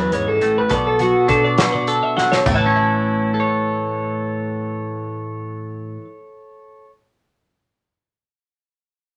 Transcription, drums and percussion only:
0.12 closed hi-hat
0.41 closed hi-hat
0.69 kick, closed hi-hat
0.99 closed hi-hat
1.28 kick, closed hi-hat
1.58 snare, closed hi-hat
1.87 closed hi-hat
2.18 snare
2.32 snare
2.46 kick, floor tom, splash

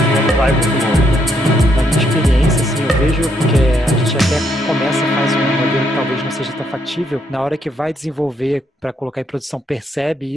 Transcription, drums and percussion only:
0.15 shaker
0.29 kick, cross-stick, shaker
0.47 mid tom, shaker
0.62 shaker
0.80 shaker
0.94 kick, mid tom, shaker
1.13 shaker
1.27 shaker
1.45 mid tom, shaker
1.59 kick, shaker
1.78 shaker
1.92 mid tom, shaker
2.11 shaker
2.25 kick, shaker
2.43 mid tom, shaker
2.58 shaker
2.76 shaker
2.90 kick, cross-stick, mid tom, shaker
3.09 shaker
3.23 shaker
3.41 mid tom, shaker
3.55 kick, shaker
3.74 shaker
3.87 mid tom, shaker
4.06 shaker
4.20 snare, floor tom, crash

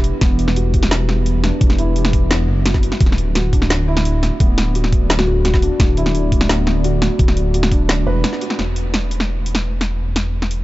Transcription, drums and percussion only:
0.04 closed hi-hat
0.21 kick, snare, closed hi-hat
0.39 closed hi-hat
0.48 snare
0.56 closed hi-hat
0.74 kick, closed hi-hat
0.83 snare
0.91 snare, closed hi-hat
1.09 snare
1.26 closed hi-hat
1.44 snare, closed hi-hat
1.61 kick, closed hi-hat
1.70 snare
1.79 closed hi-hat
1.96 closed hi-hat
2.05 snare
2.13 kick, closed hi-hat
2.31 snare, closed hi-hat
2.66 snare, closed hi-hat
2.74 kick, snare
2.83 closed hi-hat
2.92 snare
3.01 kick, snare, closed hi-hat
3.06 snare
3.12 snare
3.18 closed hi-hat
3.35 snare, closed hi-hat
3.53 kick, closed hi-hat
3.62 snare
3.70 snare, closed hi-hat
3.97 snare
4.05 closed hi-hat
4.23 snare, closed hi-hat
4.40 kick, closed hi-hat
4.58 snare, closed hi-hat
4.75 closed hi-hat
4.84 snare
4.92 kick, closed hi-hat
5.10 snare, closed hi-hat
5.19 snare
5.45 snare, closed hi-hat
5.54 kick, snare
5.62 closed hi-hat
5.80 kick, snare, closed hi-hat
5.97 closed hi-hat
6.06 snare
6.15 closed hi-hat
6.32 kick, closed hi-hat
6.41 snare
6.49 snare, closed hi-hat
6.67 snare
6.84 closed hi-hat
7.02 snare, closed hi-hat
7.19 kick, closed hi-hat
7.28 snare
7.37 closed hi-hat
7.54 closed hi-hat
7.63 snare
7.72 kick, closed hi-hat
7.89 snare, closed hi-hat
8.24 snare, closed hi-hat
8.33 snare
8.41 closed hi-hat
8.50 snare
8.59 snare
8.76 closed hi-hat
8.94 snare
9.11 closed hi-hat
9.20 snare
9.46 closed hi-hat
9.55 snare
9.81 snare, closed hi-hat
10.16 snare, closed hi-hat
10.42 snare
10.51 closed hi-hat

